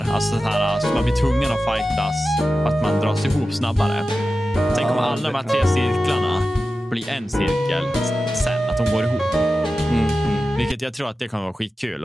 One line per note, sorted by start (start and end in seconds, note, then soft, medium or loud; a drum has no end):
0.04 0.94 G#1 medium
0.04 0.41 G#4 medium
0.04 open hi-hat soft
0.40 0.53 A#4 medium
0.51 0.82 D#5 medium
0.51 closed hi-hat soft
0.67 snare soft
0.82 0.96 F3 medium
0.82 0.97 A#3 medium
0.82 0.97 D#4 medium
0.82 0.97 G#4 medium
0.82 0.97 B4 medium
0.82 1.00 C#5 medium
0.82 snare soft
0.82 open hi-hat soft
0.97 1.41 B1 medium
0.97 1.33 B4 medium
0.97 open hi-hat soft
1.31 1.77 C#5 medium
1.44 1.87 A1 medium
1.44 closed hi-hat medium
1.75 2.27 F#5 medium
1.75 open hi-hat soft
1.90 2.79 D#2 medium
1.90 open hi-hat soft
2.26 2.39 G#5 medium
2.37 2.66 D#3 medium
2.37 2.66 G#3 medium
2.37 2.66 C#4 medium
2.37 2.66 F#4 medium
2.37 2.66 A#4 medium
2.37 3.28 D#5 medium
2.37 closed hi-hat medium
2.83 3.26 G#2 medium
2.83 3.56 D#3 medium
2.83 3.56 G#3 medium
2.83 3.56 C#4 medium
2.83 3.56 F#4 medium
2.83 3.56 A#4 medium
2.83 open hi-hat soft
3.15 snare medium
3.30 3.73 G2 medium
3.30 closed hi-hat medium
3.61 open hi-hat soft
3.76 4.50 G#2 medium
3.76 4.07 G#4 medium
3.76 open hi-hat soft
4.08 4.52 A#4 medium
4.08 snare medium
4.08 ride medium
4.53 4.68 F#2 medium
4.53 5.13 D#3 medium
4.53 5.13 G#3 medium
4.53 5.13 C#4 medium
4.53 5.14 F#4 medium
4.53 5.14 A#4 medium
4.53 5.13 D#5 medium
4.53 open hi-hat soft
4.69 5.58 A#2 medium
4.69 open hi-hat soft
5.16 closed hi-hat medium
5.49 5.65 C#5 medium
5.61 6.35 F#2 medium
5.61 6.34 D#3 medium
5.61 6.34 G#3 soft
5.61 6.34 C#4 medium
5.61 7.02 F#4 medium
5.61 6.34 F#4 soft
5.61 6.34 A#4 medium
5.61 open hi-hat soft
6.09 closed hi-hat medium
6.39 6.53 G2 medium
6.39 open hi-hat soft
6.55 7.43 A#2 medium
6.55 open hi-hat soft
7.01 snare soft
7.01 closed hi-hat medium
7.33 7.46 D#3 medium
7.33 7.46 G#3 medium
7.33 7.47 C#4 medium
7.33 7.47 F#4 medium
7.33 7.47 B4 medium
7.33 kick soft
7.47 7.92 C#3 medium
7.47 7.81 B4 medium
7.47 ride medium
7.80 7.94 C#5 medium
7.94 8.39 A#2 medium
7.94 8.22 F#3 medium
7.94 8.22 B3 medium
7.94 8.22 E4 medium
7.94 8.22 A#4 medium
7.94 8.22 D#5 medium
7.94 8.43 E5 medium
7.94 hi-hat pedal medium
7.94 ride medium
8.26 snare medium
8.39 8.85 B2 medium
8.39 9.18 D#5 medium
8.39 ride medium
8.71 kick soft
8.86 9.31 F#2 medium
8.86 hi-hat pedal medium
8.86 ride medium
9.19 9.32 C#5 medium
9.32 9.77 E2 medium
9.32 10.04 E3 medium
9.32 10.04 A#3 medium
9.32 10.04 D#4 medium
9.32 10.04 G#4 medium
9.32 10.04 C#5 medium
9.32 9.67 D#5 medium
9.32 ride medium
9.64 10.58 G#4 medium
9.64 snare medium
9.78 10.23 D#2 medium
9.78 hi-hat pedal medium
9.78 ride medium
10.09 ride medium
10.25 10.69 C#2 medium
10.56 10.71 A#4 medium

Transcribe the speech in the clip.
Alltså så här, så man blir tvungen att fightas att man dras ihop snabbare. Sen Ja, kommer alla de här tre ja. cirklarna bli en cirkel sen, att de går ihop. Mm, mm. Vilket jag tror att det kommer vara skitkul.